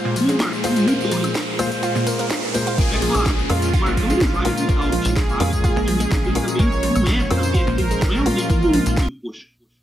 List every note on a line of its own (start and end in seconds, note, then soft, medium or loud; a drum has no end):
0.00 0.61 A#2 loud
0.00 2.74 A#2 medium
0.00 0.61 G#3 medium
0.00 2.74 A#3 medium
0.00 0.61 F4 medium
0.00 2.74 F4 medium
0.00 2.74 G#4 medium
0.00 0.61 C5 loud
0.00 0.84 C6 medium
0.00 riser medium
0.05 0.08 A#2 loud
0.16 0.21 F3 medium
0.16 kick medium
0.16 open hi-hat loud
0.16 tambourine medium
0.29 0.33 G#3 medium
0.29 closed hi-hat medium
0.29 tambourine soft
0.40 kick loud
0.40 snare loud
0.40 closed hi-hat medium
0.40 tambourine soft
0.53 tambourine soft
0.64 0.85 A#2 medium
0.64 0.85 G#3 medium
0.64 0.71 F4 medium
0.64 0.85 F4 medium
0.64 0.85 C5 loud
0.64 open hi-hat loud
0.64 tambourine medium
0.76 closed hi-hat medium
0.76 tambourine soft
0.88 1.56 A#2 medium
0.88 1.56 G#3 medium
0.88 0.91 A#3 loud
0.88 1.56 F4 medium
0.88 2.76 A#4 medium
0.88 kick loud
0.88 closed hi-hat medium
0.88 tambourine soft
1.01 tambourine soft
1.11 1.16 F3 medium
1.11 open hi-hat loud
1.11 tambourine medium
1.24 closed hi-hat medium
1.24 tambourine soft
1.24 high woodblock medium
1.35 kick loud
1.35 snare loud
1.35 closed hi-hat medium
1.35 tambourine soft
1.59 2.52 A#2 loud
1.59 2.52 G#3 medium
1.59 2.52 F4 medium
1.59 1.67 F4 medium
1.59 2.52 C5 loud
1.59 open hi-hat loud
1.59 tambourine medium
1.59 high woodblock medium
1.72 kick medium
1.72 closed hi-hat medium
1.72 tambourine soft
1.83 1.90 F4 loud
1.83 kick loud
1.83 closed hi-hat medium
1.83 tambourine soft
1.95 1.98 A#2 loud
1.95 tambourine soft
2.07 2.12 A#3 medium
2.07 open hi-hat loud
2.07 tambourine medium
2.19 2.22 A#3 medium
2.19 closed hi-hat medium
2.19 tambourine soft
2.30 kick loud
2.30 snare loud
2.30 closed hi-hat medium
2.30 tambourine soft
2.44 tambourine soft
2.54 2.76 A#2 medium
2.54 2.76 G#3 medium
2.54 2.59 A#3 medium
2.54 2.76 F4 medium
2.54 2.76 C5 loud
2.54 open hi-hat loud
2.54 tambourine medium
2.67 2.74 F4 medium
2.67 closed hi-hat medium
2.67 tambourine soft
2.78 3.08 A#1 loud
2.78 3.47 A#2 medium
2.78 3.47 G#3 medium
2.78 9.09 G#3 medium
2.78 2.81 A#3 loud
2.78 9.09 A#3 medium
2.78 9.09 C#4 medium
2.78 3.47 C#4 medium
2.78 3.41 G#4 loud
2.78 3.47 A#4 medium
2.78 kick loud
2.78 closed hi-hat medium
2.78 crash loud
2.78 tambourine medium
2.78 downlifter medium
2.91 tambourine soft
3.02 3.07 F3 medium
3.02 open hi-hat loud
3.15 3.44 A#1 loud
3.15 closed hi-hat medium
3.15 tambourine medium
3.15 high woodblock medium
3.26 kick loud
3.26 snare loud
3.26 closed hi-hat medium
3.26 tambourine medium
3.39 tambourine soft
3.50 3.80 F2 medium
3.50 4.42 A#2 loud
3.50 4.42 G#3 medium
3.50 4.42 C#4 medium
3.50 3.57 F4 medium
3.50 3.93 F4 medium
3.50 4.42 A#4 loud
3.50 open hi-hat loud
3.50 high woodblock medium
3.62 closed hi-hat medium
3.62 tambourine medium
3.73 3.81 F4 loud
3.73 kick loud
3.73 closed hi-hat medium
3.73 tambourine medium
3.86 4.15 A#1 loud
3.86 3.89 A#2 loud
3.86 tambourine soft
3.97 4.02 F3 medium
3.97 4.40 F4 medium
3.97 kick medium
3.97 open hi-hat loud
4.10 4.14 G#3 medium
4.10 closed hi-hat medium
4.10 tambourine medium
4.21 4.51 A#1 medium
4.21 kick loud
4.21 snare loud
4.21 closed hi-hat medium
4.21 tambourine medium
4.34 tambourine soft
4.45 4.66 A#2 medium
4.45 4.66 G#3 medium
4.45 4.66 C#4 medium
4.45 5.07 F4 loud
4.45 4.52 F4 medium
4.45 4.66 A#4 loud
4.45 open hi-hat loud
4.57 closed hi-hat medium
4.57 tambourine medium
4.69 4.99 A#1 loud
4.69 5.37 A#2 medium
4.69 5.37 G#3 medium
4.69 4.72 A#3 loud
4.69 5.37 C#4 medium
4.69 5.37 A#4 medium
4.69 kick loud
4.69 closed hi-hat medium
4.69 tambourine medium
4.82 tambourine soft
4.92 4.97 F3 medium
4.92 open hi-hat loud
5.05 5.35 A#1 loud
5.05 closed hi-hat medium
5.05 tambourine medium
5.16 6.50 G#4 loud
5.16 kick loud
5.16 snare loud
5.16 closed hi-hat medium
5.16 tambourine medium
5.29 tambourine soft
5.40 5.70 F2 medium
5.40 6.33 A#2 loud
5.40 6.33 G#3 medium
5.40 6.33 C#4 medium
5.40 5.48 F4 medium
5.40 6.33 A#4 loud
5.40 open hi-hat loud
5.53 kick medium
5.53 closed hi-hat medium
5.53 tambourine medium
5.64 5.71 F4 loud
5.64 kick loud
5.64 closed hi-hat soft
5.64 tambourine medium
5.76 6.06 A#1 loud
5.76 5.79 A#2 loud
5.76 tambourine soft
5.88 5.93 F3 medium
5.88 open hi-hat loud
6.00 6.05 G#3 medium
6.00 closed hi-hat medium
6.00 tambourine medium
6.11 6.42 A#1 medium
6.11 kick loud
6.11 snare loud
6.11 closed hi-hat medium
6.11 tambourine medium
6.25 tambourine soft
6.35 6.57 A#2 medium
6.35 6.57 G#3 medium
6.35 6.57 C#4 medium
6.35 6.43 F4 medium
6.35 6.57 A#4 loud
6.35 open hi-hat loud
6.48 closed hi-hat medium
6.48 tambourine medium
6.59 6.89 A#1 loud
6.59 7.28 A#2 medium
6.59 7.28 G#3 medium
6.59 6.62 A#3 loud
6.59 7.28 C#4 medium
6.59 7.28 A#4 medium
6.59 7.22 C#5 loud
6.59 kick loud
6.59 closed hi-hat medium
6.59 tambourine medium
6.72 tambourine soft
6.83 6.88 F3 medium
6.83 open hi-hat loud
6.96 7.25 A#1 loud
6.96 closed hi-hat medium
6.96 tambourine medium
6.96 high woodblock medium
7.07 kick loud
7.07 snare loud
7.07 closed hi-hat soft
7.07 tambourine medium
7.20 tambourine soft
7.31 7.61 F2 medium
7.31 8.23 A#2 loud
7.31 8.23 G#3 medium
7.31 8.23 C#4 medium
7.31 7.38 F4 medium
7.31 8.23 A#4 loud
7.31 7.74 C5 medium
7.31 open hi-hat loud
7.31 high woodblock medium
7.43 closed hi-hat medium
7.43 tambourine medium
7.54 7.62 F4 loud
7.54 kick loud
7.54 closed hi-hat soft
7.54 tambourine soft
7.67 7.97 A#1 loud
7.67 7.70 A#2 loud
7.67 tambourine soft
7.78 7.83 F3 medium
7.78 8.21 A#4 medium
7.78 kick medium
7.78 open hi-hat loud
7.91 7.95 G#3 medium
7.91 closed hi-hat medium
7.91 tambourine medium
8.02 8.32 A#1 medium
8.02 kick loud
8.02 snare loud
8.02 closed hi-hat medium
8.02 tambourine medium
8.15 tambourine soft
8.26 8.47 A#2 medium
8.26 8.47 G#3 medium
8.26 8.47 C#4 medium
8.26 8.33 F4 medium
8.26 8.88 F4 loud
8.26 8.47 A#4 loud
8.26 open hi-hat loud
8.38 closed hi-hat medium
8.38 tambourine medium
8.50 8.80 A#1 loud
8.50 9.09 A#2 medium
8.50 8.53 A#3 loud
8.50 kick loud
8.50 closed hi-hat medium
8.50 tambourine medium
8.63 tambourine soft
8.73 8.78 F3 medium
8.73 open hi-hat loud
8.86 9.09 A#1 loud
8.86 closed hi-hat medium
8.86 tambourine medium
8.97 9.09 F4 loud
8.97 kick loud
8.97 snare loud
8.97 closed hi-hat soft
8.97 tambourine medium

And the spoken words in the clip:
O Marcão mudou isso. É claro, o Marcão não vai mudar o time da água para o vinho, porque ele também não é também aquele, não é nem um Mourinho, poxa.